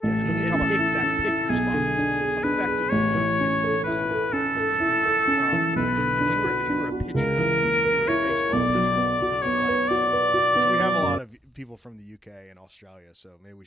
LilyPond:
<<
  \new Staff \with { instrumentName = "Oboe" } { \time 6/8 \key a \major \tempo 4. = 43 a'4. gis'4 b'8 | cis''4 b'8 a'4. | b'4 r8 ais'4 cis''8 | d''4 cis''8 d''4. | }
  \new Staff \with { instrumentName = "Grand piano" } { \time 6/8 \key a \major a,,16 e16 cis'16 e'16 cis'16 e'16 b,,16 d16 d'16 gis'16 d'16 gis'16 | a,,16 e16 cis'16 a'16 e'16 a'16 cis'16 a'16 e'16 a'16 cis'16 e16 | b,,16 d16 d'16 fis'16 d'16 fis'16 cis,16 e16 ais16 ais'16 e'16 ais'16 | b,,16 fis16 b16 fis'16 b16 b'16 fis'16 b'16 fis'16 b16 fis16 fis,16 | }
>>